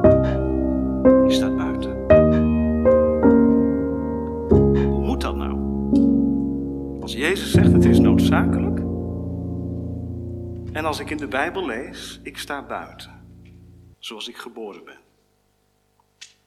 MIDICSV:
0, 0, Header, 1, 2, 480
1, 0, Start_track
1, 0, Key_signature, -5, "minor"
1, 0, Tempo, 676437
1, 41, Time_signature, 6, 3, 24, 8
1, 1001, Tempo, 723764
1, 1961, Tempo, 823045
1, 2921, Tempo, 918836
1, 3401, Tempo, 1010101
1, 3881, Tempo, 1079137
1, 7218, End_track
2, 0, Start_track
2, 0, Title_t, "Upright piano"
2, 0, Program_c, 0, 0
2, 0, Control_c, 0, 64, 127
2, 29, Note_on_c, 0, 75, 66
2, 30, Note_on_c, 0, 36, 37
2, 55, Control_c, 0, 64, 0
2, 154, Control_c, 0, 64, 127
2, 742, Note_on_c, 0, 60, 36
2, 745, Note_on_c, 0, 72, 62
2, 756, Note_off_c, 0, 75, 0
2, 993, Note_off_c, 0, 72, 0
2, 1430, Note_off_c, 0, 60, 0
2, 1434, Note_off_c, 0, 36, 0
2, 1459, Note_on_c, 0, 75, 81
2, 1461, Note_on_c, 0, 39, 46
2, 1477, Control_c, 0, 64, 0
2, 1590, Control_c, 0, 64, 127
2, 1958, Note_off_c, 0, 75, 0
2, 1958, Note_on_c, 0, 72, 62
2, 2176, Note_on_c, 0, 70, 59
2, 2184, Note_on_c, 0, 61, 36
2, 2187, Note_off_c, 0, 72, 0
2, 2187, Note_on_c, 0, 58, 33
2, 2895, Note_off_c, 0, 61, 0
2, 2896, Note_off_c, 0, 39, 0
2, 2897, Note_off_c, 0, 58, 0
2, 2915, Note_off_c, 0, 70, 0
2, 2924, Note_on_c, 0, 68, 47
2, 2927, Note_on_c, 0, 37, 36
2, 2933, Control_c, 0, 64, 0
2, 3039, Control_c, 0, 64, 127
2, 3637, Note_on_c, 0, 58, 22
2, 3640, Note_on_c, 0, 61, 27
2, 4126, Note_off_c, 0, 68, 0
2, 4353, Note_off_c, 0, 58, 0
2, 4354, Note_off_c, 0, 37, 0
2, 4354, Note_off_c, 0, 61, 0
2, 4373, Note_on_c, 0, 34, 36
2, 4381, Control_c, 0, 64, 0
2, 4419, Note_on_c, 0, 41, 29
2, 4463, Note_on_c, 0, 53, 30
2, 4488, Control_c, 0, 64, 127
2, 4511, Note_on_c, 0, 58, 27
2, 4558, Note_on_c, 0, 61, 30
2, 4606, Note_on_c, 0, 65, 30
2, 5750, Note_off_c, 0, 34, 0
2, 5796, Note_off_c, 0, 41, 0
2, 5840, Note_off_c, 0, 53, 0
2, 5887, Note_off_c, 0, 58, 0
2, 5935, Note_off_c, 0, 61, 0
2, 5983, Note_off_c, 0, 65, 0
2, 7218, End_track
0, 0, End_of_file